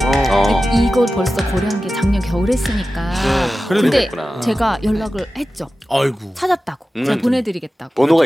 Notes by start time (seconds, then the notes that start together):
Already playing: D3 G3 A#3 D4 G4 A#4 G5
0.00 F1 A#4, cabasa
0.13 finger snap, kick, cajon slap, cabasa
0.31 A#3, cabasa
0.44 cajon slap, closed hi-hat
0.63 A#3, cabasa
0.76 D1 G3, kick, cabasa
0.94 cajon slap, cabasa
1.07 A#3, closed hi-hat
1.26 cajon bass, cabasa
1.39 D4, finger snap, kick, cabasa
1.57 G4, cajon bass, cajon slap, cabasa
1.70 closed hi-hat
1.89 A#4, cabasa
2.02 A1 E3 A3 C4 G4 A4, kick, cabasa
2.21 cabasa
2.52 G1, cabasa
2.66 finger snap, kick, cabasa
2.84 cabasa
3.15 cabasa
3.29 E1, kick, cabasa
3.47 cabasa
3.79 cabasa
3.92 finger snap, kick, cabasa
4.10 cabasa
4.23 cajon slap
4.42 cabasa
4.55 G1 D3 G3 A#3 A#4, kick, cabasa
4.74 cabasa
4.87 cajon bass
5.05 F1, cabasa
5.19 finger snap, kick, cabasa
5.37 cabasa
5.50 cajon slap
5.68 cabasa
5.82 kick, cabasa
6.00 cabasa
6.32 cabasa
6.45 finger snap, kick, cabasa
6.62 cajon bass, cajon slap, cabasa
6.76 A#1
6.95 cabasa